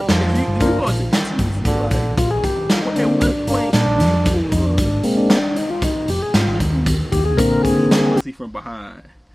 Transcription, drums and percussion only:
0.09 snare, closed hi-hat
0.35 closed hi-hat
0.60 kick, closed hi-hat
0.87 closed hi-hat
1.13 snare, closed hi-hat
1.39 kick, closed hi-hat
1.65 kick, closed hi-hat
1.91 kick, closed hi-hat
2.17 kick, closed hi-hat
2.44 kick, closed hi-hat
2.70 snare, closed hi-hat
2.96 closed hi-hat
3.21 kick, closed hi-hat
3.47 closed hi-hat
3.73 snare, closed hi-hat
4.00 snare, closed hi-hat
4.25 kick, snare, closed hi-hat
4.52 kick, closed hi-hat
4.78 kick, closed hi-hat
5.03 closed hi-hat
5.30 snare, closed hi-hat
5.56 closed hi-hat
5.82 kick, closed hi-hat
6.08 closed hi-hat
6.34 snare, closed hi-hat
6.60 kick, closed hi-hat
6.86 kick, closed hi-hat
7.12 kick, closed hi-hat
7.38 kick, closed hi-hat
7.65 kick, closed hi-hat
7.91 snare, closed hi-hat
8.17 closed hi-hat

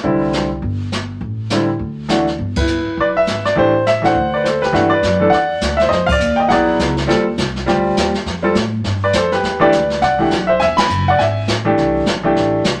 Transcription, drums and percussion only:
0.04 brush sweep, kick
0.33 snare, hi-hat pedal
0.63 brush sweep, kick
0.92 snare, hi-hat pedal
1.21 brush sweep, kick
1.50 snare, hi-hat pedal
1.80 brush sweep, kick
2.09 snare, hi-hat pedal
2.27 snare
2.39 brush sweep, kick
2.56 kick, ride
2.67 hi-hat pedal
2.97 brush sweep, kick
3.27 snare, hi-hat pedal
3.45 snare
3.57 brush sweep, kick
3.86 snare, hi-hat pedal
4.04 snare
4.15 brush sweep, kick
4.45 snare, hi-hat pedal
4.63 snare
4.74 brush sweep, kick, snare
5.03 kick, snare, hi-hat pedal
5.32 brush sweep, kick, snare
5.61 kick, snare, hi-hat pedal
5.79 snare
5.91 brush sweep, kick, snare
6.09 kick, crash
6.20 hi-hat pedal
6.50 brush sweep, kick, snare
6.79 kick, snare, hi-hat pedal
6.97 snare
7.09 brush sweep, kick, snare
7.38 kick, snare, hi-hat pedal
7.56 snare
7.67 brush sweep, kick, snare
7.97 kick, snare, hi-hat pedal
8.14 snare
8.26 brush sweep, kick, snare
8.55 kick, snare, hi-hat pedal
8.84 brush sweep, kick, snare
9.13 kick, snare, hi-hat pedal
9.32 snare
9.43 brush sweep, kick, snare
9.72 kick, snare, hi-hat pedal
9.90 snare
10.02 brush sweep, kick, snare
10.31 kick, snare, hi-hat pedal
10.60 brush sweep, kick, snare
10.78 snare, ride
10.89 hi-hat pedal
11.19 brush sweep, kick, snare
11.48 kick, snare, hi-hat pedal
11.77 brush sweep, kick, snare
12.06 kick, snare, hi-hat pedal
12.36 brush sweep, kick, snare
12.64 kick, snare, hi-hat pedal

